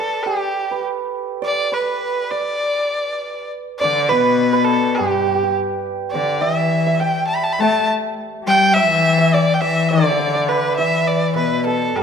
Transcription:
Already playing: A4 B4 D5
0.00 A4
0.23 G4
0.71 B4
1.42 D5
1.72 B4
2.31 D5
3.79 D3 D5
4.09 B2 B4
4.53 B4
4.65 A4
4.95 G4
5.00 G2
5.04 G4
5.11 G4
5.19 G4
5.27 G4
5.35 G4
5.43 G4
6.11 D3 D5
6.40 E3 E5
6.87 E5
7.00 G5
7.27 A5
7.35 B5
7.43 A5
7.53 B5
7.59 A3 A5
8.44 G3 G5
8.48 G5
8.73 E3 E5
9.18 E5
9.34 D5
9.54 G5
9.61 E3 E5
9.89 D3 D5
9.98 D5
10.04 D5
10.12 D5
10.19 D5
10.27 D5
10.35 D5
10.48 B4
10.77 E3 E5
11.07 D5
11.35 B2 B4
11.66 A4
11.96 G2 G4

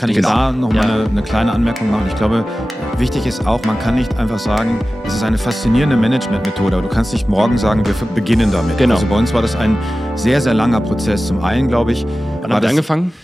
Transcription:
0.36 D2 F3 C4 D4 A4, kick
0.59 D4 A4
0.70 C2 F3 C4 D4 A4, kick
0.83 finger snap
0.94 D2
1.06 kick
1.18 D2
1.29 C2 F3 C4 D4 A4
1.53 D2, kick
1.64 F3 C4 D4 A4
1.76 finger snap
1.88 D2
2.00 C2 F3 C4 D4 A4
2.11 C#2
2.23 D2 B4
2.46 F3 C4 D4 F4
2.58 C2
2.70 finger snap
2.82 D2 F3 C4 D4 A4
2.93 kick
3.05 D2
3.17 C2
3.41 D2, kick
3.64 F3 C4 D4 E4, finger snap
3.75 D2
3.87 F1
3.99 F#1
4.10 G1 G3 B3 D4, kick
4.34 D4 B4
4.46 F1 G3 B3 D4 B4, kick
4.57 finger snap
4.69 G1
4.81 kick
4.92 G1
5.04 F1 G3 B3 D4 B4
5.28 G1, kick
5.39 G3 B3 D4 G4
5.51 finger snap
5.63 G1
5.75 F1 G3 B3 D4 B4
5.86 F#1
5.98 G1
6.21 G3 B3 D4 B4
6.33 F1
6.45 finger snap
6.56 G1 G3 B3 D4 B4
6.68 kick
6.80 G1
6.92 F1, kick
7.16 G1, kick
7.38 G3 B3 D4 B4, high tom
7.51 G1
7.62 C2, mid tom
7.74 C#2, floor tom
7.86 D2 F3 C4 D4 A4, kick, snare
8.32 D2 F3 C4 D4 A4, kick, crash

